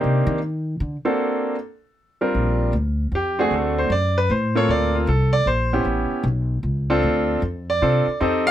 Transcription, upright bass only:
0.04 0.26 C3 medium
0.27 0.75 D#3 loud
0.80 0.95 D3 medium
2.35 2.72 A#1 medium
2.73 3.11 D2 medium
3.12 3.50 F2 medium
3.51 3.89 D2 medium
3.90 4.28 F#2 medium
4.30 4.68 A2 medium
4.69 5.07 D2 medium
5.07 5.45 C2 medium
5.46 5.84 A#1 medium
5.85 6.10 A1 medium
6.11 muted upright bass stroke soft
6.24 6.62 B1 loud
6.63 7.01 C#2 medium
7.03 7.41 D2 medium
7.42 7.80 F2 medium
7.82 8.06 C3 medium
8.07 muted upright bass stroke soft
8.21 8.51 F2 medium

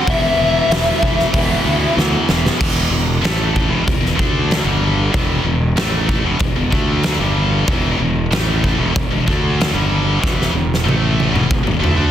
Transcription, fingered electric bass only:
0.07 0.28 E1 loud
0.39 0.59 E1 medium
0.69 0.90 E1 medium
1.03 1.23 E1 loud
1.34 1.54 E1 loud
1.65 1.85 D2 medium
1.97 2.17 D2 medium
2.29 2.49 E1 medium
2.61 2.90 E1 medium
2.91 3.20 E1 medium
3.23 3.67 A1 medium
3.71 3.85 E1 medium
3.88 4.00 E1 medium
4.00 4.16 E1 medium
4.19 4.63 D2 medium
4.65 5.09 G1 medium
5.14 5.43 E1 medium
5.44 5.74 E1 medium
5.76 6.21 A1 medium
6.24 6.39 E1 medium
6.40 6.55 E1 medium
6.55 6.71 E1 medium
6.73 7.17 D2 medium
7.20 7.64 G1 medium
7.68 7.97 E1 medium
7.99 8.29 E1 medium
8.32 8.76 A1 medium
8.79 8.94 E1 medium
8.96 9.10 E1 medium
9.10 9.25 E1 medium
9.28 9.72 D2 medium
9.74 10.19 G1 medium
10.24 10.53 E1 medium
10.55 10.84 E1 medium
10.85 11.30 A1 medium
11.34 11.49 E1 medium
11.50 11.65 E1 medium
11.66 11.80 E1 medium
11.81 11.96 D2 medium
11.98 12.11 D2 medium

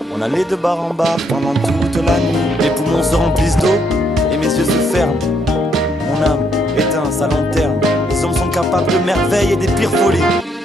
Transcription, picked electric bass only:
2.08 2.42 G#1 loud
2.47 2.70 A#1 medium
2.86 2.98 C2 medium
3.00 3.11 A#1 medium
3.13 3.36 G#1 medium
3.38 3.61 G1 medium
3.65 3.88 G#1 medium
3.91 4.48 D#2 medium
4.56 4.79 C2 medium
4.95 5.07 C#2 medium
5.09 5.20 D#2 medium
5.22 5.45 A#1 medium
5.47 5.70 D#3 medium
5.75 5.97 D#2 medium
6.00 6.23 A1 medium
6.26 6.60 G#1 loud
6.66 6.89 A#1 medium
7.04 7.16 C2 medium
7.19 7.30 A#1 medium
7.32 7.54 G#1 medium
7.57 7.80 G1 medium
7.84 8.07 G#1 medium
8.10 8.67 F1 medium
8.75 8.98 G1 medium
9.15 9.26 G#1 medium
9.27 9.39 A#1 medium
9.42 9.64 G#1 medium
9.67 9.90 G1 medium
9.94 muted picked electric bass stroke soft
10.07 10.18 F1 medium
10.21 10.41 F2 medium

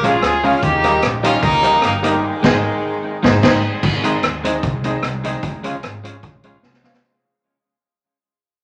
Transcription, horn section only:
0.05 0.22 F4 medium
0.05 0.22 G#4 medium
0.23 0.42 F4 medium
0.23 0.43 G#4 loud
0.44 0.63 C#4 medium
0.44 0.63 F4 medium
0.62 1.03 D#4 medium
0.62 1.03 G4 loud
1.23 1.41 C#4 medium
1.23 1.41 F4 medium
1.43 1.80 A#3 medium
1.43 1.80 D#4 loud
1.83 1.93 A#3 medium
1.83 1.93 D#4 medium
2.05 3.39 D#3 medium
2.05 3.39 G#3 medium

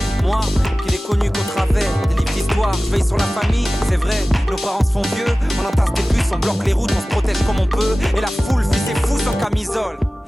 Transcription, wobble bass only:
0.10 0.31 G1 loud
0.33 0.64 G1 medium
0.66 0.77 G1 loud
1.25 1.46 G2 loud
1.71 1.92 G1 loud
1.94 2.15 G2 loud
2.17 2.48 G1 medium
2.50 2.61 G1 loud
2.64 2.85 A1 loud
2.87 2.95 G1 loud
2.96 3.08 G1 loud
3.10 3.31 G2 loud
3.56 3.77 G1 loud
3.79 4.00 G1 loud
4.02 4.33 G1 loud
4.35 4.46 G1 loud
4.94 5.15 G2 loud
5.40 5.61 G1 loud
5.87 6.08 A#1 loud
6.10 6.41 G1 loud
6.42 6.64 G2 medium
6.65 6.77 G1 loud
6.79 7.00 G2 loud
7.25 7.46 G1 loud
7.48 7.69 G1 loud
7.71 8.02 G1 medium
8.04 8.15 G1 loud
8.64 8.84 G2 loud
9.10 9.31 G1 loud
9.33 9.45 G2 loud

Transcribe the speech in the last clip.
Moi, qui l'ai connu qu'au travers des livres d'histoire, je veille sur la famille, c'est vrai, nos parents se font vieux, on entasse des bus, on bloque les routes, on se protège comme on peut, et la foule fuit ses fous sans camisole.